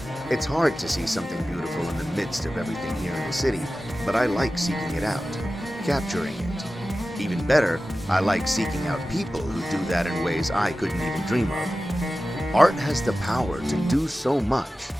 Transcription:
cello
0.05 C3
0.25 D#3
0.44 D3
0.62 D#3
0.80 A#2
1.00 A3
1.20 C4
1.40 D3
1.59 D#3
1.78 C3
1.98 D3
2.16 C3
2.35 A#2
2.55 A3
2.73 C4
2.92 D3
3.08 D#3
3.27 C3
3.43 D3
3.62 C3
3.80 A#2
4.00 A#3
4.17 D4
4.36 D#3
4.50 F3
4.70 D#3
4.87 D3
5.07 C3
5.25 A#2
5.44 G3
5.63 A#3
5.81 F3
5.96 G3
6.13 A3
6.30 F3
6.48 G3
6.63 A#2
6.82 G3
7.00 A#3
7.18 F3
7.34 D3
7.52 C3
7.70 A#2
7.86 A2
8.03 G2
8.22 A3
8.41 C4
8.58 D#3
8.73 D3
8.90 C3
9.07 A2
9.24 A#2
9.42 A2
9.61 D#3
9.77 G3
9.92 F3
10.08 D#3
10.24 D3
10.42 A#2
10.62 C3
10.79 A#2
10.99 D#3
11.17 G3
11.34 D3
11.48 D#3
11.65 G3
11.82 F3
12.01 D#3
12.20 A#2
12.37 D#3
12.53 G3
12.71 D3
12.89 A#2
13.06 G2
13.23 F2
13.39 D#2
13.57 D2
13.73 F3

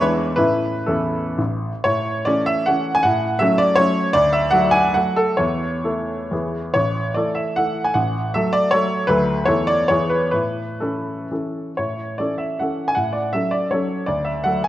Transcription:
grand piano
Already playing: E2 E3 G#3 D4
0.01 B4
0.36 A2 A3 C#4 E4 B4
0.86 E2 C#4 E4 A4
1.38 A1
1.84 A2 C#5
2.25 E3 A3 C#4 D5
2.46 E5
2.66 E3 A3 C#4 F#5
2.95 G#5
3.03 A2 F#5
3.39 F#3 A3 C#4 E5
3.58 D5
3.76 F#3 A3 C#4 C#5
4.13 D2 D5
4.32 E5
4.50 F#3 A3 F#4 F#5
4.71 G#5
4.94 F#3 A3 F#4 F#5
5.16 A4
5.37 E2 C#5
5.84 E3 A3 A4
6.31 E2 E3 B3 G#4
6.73 A1 C#5
7.14 E3 A3 A4 D5
7.35 E5
7.56 E3 A3 A4 F#5
7.84 G#5
7.94 A1 F#5
8.34 F#3 A3 A4 E5
8.53 D5
8.71 F#3 A3 A4 C#5
9.07 D2 F#3 A3 A4 B4
9.45 E2 E3 A3 A4 C#5
9.67 D5
9.88 E2 E3 B3 G#4 C#5
10.09 B4
10.31 A2 B4
10.81 E3 C#4 A4
11.32 E3 C#4 A4
11.77 A2 C#5
12.18 E3 C#4 A4 D5
12.38 E5
12.59 E3 C#4 A4 F#5
12.88 G#5
12.95 A2 F#5
13.13 D5
13.33 F#3 C#4 A4 E5
13.51 D5
13.71 F#3 C#4 A4 C#5
14.06 D2 D5
14.25 E5
14.44 F#3 A3 A4 F#5
14.64 G#5

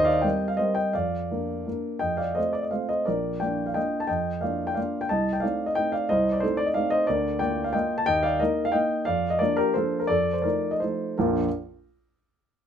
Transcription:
grand piano
Already playing: D#2
0.04 D5 F5
0.21 G3 C4 A#4 D#5 G5
0.48 F5
0.57 G3 C4 A#4 C5 D#5
0.75 D#5 G5
0.93 F2 D5 F5
1.31 A#3 D4 A#4
1.67 A#3 D4 A#4
1.99 F2 D#5 G5
2.17 D5 F5
2.35 A3 C4 F4 C5 D#5
2.53 D5
2.62 D#5
2.71 A3 C4 F4 C5 F5
2.89 C5 D#5
3.06 A#1 A#4 D5
3.40 A#3 D4 F4 D5 G5
3.66 F5
3.74 A#3 D4 F4 D#5 G5
4.00 A5
4.07 F2 D#5 G5
4.41 A#3 D4 F4 D5 F5
4.67 G5
4.75 A#3 D4 F4 D5 F5
5.01 G5
5.09 C2 D#5 A5
5.33 G5
5.40 A3 C4 D#4 D5 F5
5.66 D#5
5.75 A3 C4 D#4 D#5 G5
5.92 D5 F5
6.09 C2 C5 D#5
6.32 D5
6.40 A3 C4 D#4 A4 C5
6.57 D5
6.66 D#5
6.74 A3 C4 D#4 D5 F5
6.90 C5 D#5
7.07 D2 A#4 D5
7.39 A#3 F4 D5 G5
7.64 F5
7.73 A#3 F4 D#5 G5
7.98 A5
8.06 D#2 D#5 G5
8.23 D5 F5
8.40 A#3 D#4 A#4 D#5
8.65 F5
8.72 A#3 D#4 D#5 G5
9.05 F2 D5 F5
9.30 D#5
9.39 F3 A#3 D4 A#4 D5
9.57 G4 A#4
9.74 F3 A#3 D4 A4 C5
10.00 A#4
10.07 F2 A4 D5
10.33 C5
10.42 F3 A3 D#4 A#4 D5
10.71 D#5
10.80 F3 A3 D#4 A4 C5
11.18 A#1 F2 F3 A#3 D4 F4 A#4

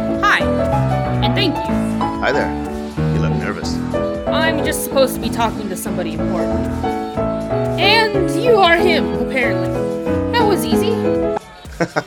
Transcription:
grand piano
Already playing: A1 A2 C#5 E5
0.09 E3 C#4 E4
0.40 E1 E2 B4 D5
0.59 C#5 E5
0.72 C2 C3 E5 G#5
0.91 D5 F#5
1.04 B1 B2
1.23 E5 G#5
1.37 E3 D4 E4
1.55 E5 A5
1.68 A1 A2
2.01 A3 C#4 E4 G#5 B5
2.33 D2 D3 F#5 A5
2.65 A3 D4 F#4
2.97 D#2 D#3
3.30 A3 C4 F#4
3.62 E1 E2
3.94 G#3 B3 E4 B4 D5
4.27 E1 E2 C#5 E5
4.45 A4 C#5
4.58 G#3 C#4 F#4 G#4 B4
4.91 A1 A2 E4 A4
5.22 E1 E2
5.55 A3 C#4 E4
5.86 A1 A2
6.18 A1 A2 E4 C#5
6.38 A4 E5
6.50 E1 E2
6.83 A3 C#4 E4 A4 F#5
7.17 A1 A2 A4 E5
7.50 B2 G#4 E5
7.82 G#3 D4 E4 G#4 D5
8.14 C#3 E4 C#5
8.46 E3 A3 E4 A4 E5
8.79 E2 G#3 B3 G#4
8.98 E4 B4
9.12 E3 G#3 B3
9.43 B2 E4 C#5
9.74 E3 G#3 B3 E4 B4
10.06 F#2 D#4 B4
10.39 D#3 A3 B3 D#4 A4
10.72 G#2 B3 G#4
11.04 E3 G#3 B3 E4 B4
11.22 G#4 E5

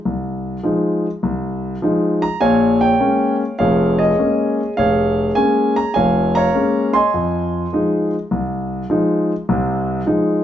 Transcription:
grand piano
0.05 C2
0.64 F3 G#3 D#4
1.23 C2
1.82 F3 G#3 D#4
2.22 A#5
2.41 A#1 A#2 C#5 F5 G#5
2.81 C#5 G5
2.99 G#3 A#3 C#4
3.59 F1 F2 G#4 C#5 F5
3.99 G#4 D#5
4.18 G#3 A#3 C#4
4.77 F1 G#4 C#5 F5
5.35 G#3 A#3 C#4 G#5
5.76 A#5
5.94 F1 F2 C#5 F5 G#5
6.35 C#5 F5 A#5
6.55 G#3 A#3 C#4
6.93 D#5 G#5 C6
7.14 F2
7.73 F3 G#3 D#4
8.31 C2
8.90 F3 G#3 D#4
9.49 C2 C3
10.06 F3 G#3 D#4

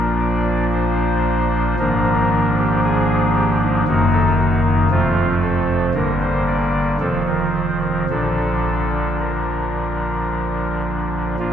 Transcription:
pipe organ
Already playing: A#1 A#2 F3 A#3 D4 A#4
0.19 D5
0.72 C5
1.79 G#1 G#2 F3 A#3 D4 A#4
2.58 G4
2.84 G#4
3.35 G4
3.61 D#4
3.87 F#1 F#2 D#3 A#3 D#4 F#4
4.13 A4
4.38 F#4
4.64 D#4
4.90 F1 F2 F3 A3 C4 F4
5.42 A4
5.94 G1 G2 D3 A#3 A#4
6.21 C5
6.47 D5
7.00 F1 F2 D#3 F3 C4 A4
7.27 A#4
7.54 C5
7.81 A#4
8.10 A#1 A#2 D3 F3 D4 A4
9.20 A#4
11.39 A#1 A#2 F3 A#3 D4 F4

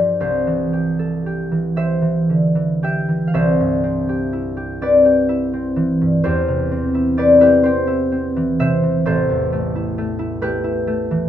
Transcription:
harp
Already playing: G2 F3 G4 D5
0.20 C2 C5
0.47 E3
0.73 G4
0.99 A4
1.26 G4
1.51 E3
1.76 G4 C5 E5
2.02 E3
2.30 D3
2.55 E3
2.83 G4 E5 G5
3.08 E3
3.27 F5
3.34 C2 C5 E5
3.60 G2
3.84 C4
4.09 G4
4.33 E4
4.57 G4
4.81 C4 B4 D5
5.05 G4
5.29 E4
5.53 C4
5.76 E3
6.01 G2
6.24 E2 G4 C5
6.48 C3
6.72 C4
6.94 E4
7.17 C4 B4 D5
7.40 E4 G4 B4
7.63 C4 G4 C5
7.87 E4
8.12 C4
8.36 E3
8.59 C3 C5 E5
8.83 E3
9.05 A1 A4 C5
9.29 E2
9.52 A3
9.75 E4
9.98 A3
10.19 E4
10.42 A3 G4 B4
10.64 E4
10.87 A3
11.11 E3

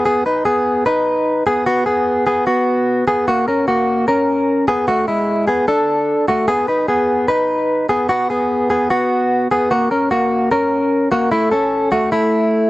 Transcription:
clean electric guitar
0.05 B3 G#4
0.26 D#4 B4
0.45 B3 G#4
0.86 D#4 B4
1.47 B3 G#4
1.66 B3 F#4
1.86 B3 G#4
2.27 B3 G#4
2.47 B3 F#4
3.08 B3 G#4
3.28 A#3 F#4
3.48 C#4 A#4
3.68 A#3 F#4
4.08 C#4 A#4
4.68 B3 G#4
4.88 A3 F#4
5.08 G#3 E4
5.47 B3 G#4
5.68 D4 A4
6.28 A3 F#4
6.48 B3 G#4
6.68 D#4 B4
6.88 B3 G#4
7.28 D#4 B4
7.89 B3 G#4
8.09 B3 F#4
8.30 B3 G#4
8.70 B3 G#4
8.90 B3 F#4
9.51 B3 G#4
9.71 A#3 F#4
9.91 C#4 A#4
10.11 A#3 F#4
10.51 C#4 A#4
11.11 A#3 F#4
11.31 A3 E4
11.51 C#4 A4
11.92 A3 F#4
12.12 A3 E4

